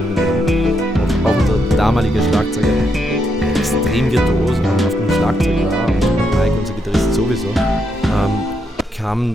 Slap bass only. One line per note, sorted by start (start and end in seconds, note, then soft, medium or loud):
0.17 0.39 E2 loud
0.48 0.69 E3 loud
0.95 1.05 E2 loud
1.09 1.31 E2 medium
1.40 1.61 C2 medium
1.71 2.18 D2 medium
2.18 2.40 E2 medium
2.63 2.85 D2 loud
2.94 3.16 D3 loud
3.41 3.51 D2 medium
3.55 3.77 D2 medium
3.86 4.08 D2 medium
4.17 4.64 E2 loud
4.64 4.85 F#2 medium
5.09 5.30 E2 loud
5.40 5.62 E3 loud
5.88 5.98 F#2 loud
6.02 6.23 A#1 loud
6.32 6.54 G1 medium
6.94 7.15 A1 loud
7.56 7.77 A1 loud
8.04 8.24 A1 loud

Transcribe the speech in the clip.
in der Band, auch, auch unser damaliger Schlagzeuger extrem virtuos ähm, auf dem Schlagzeug war und, und Mike, unser Gitarrist, sowieso, ähm, kamen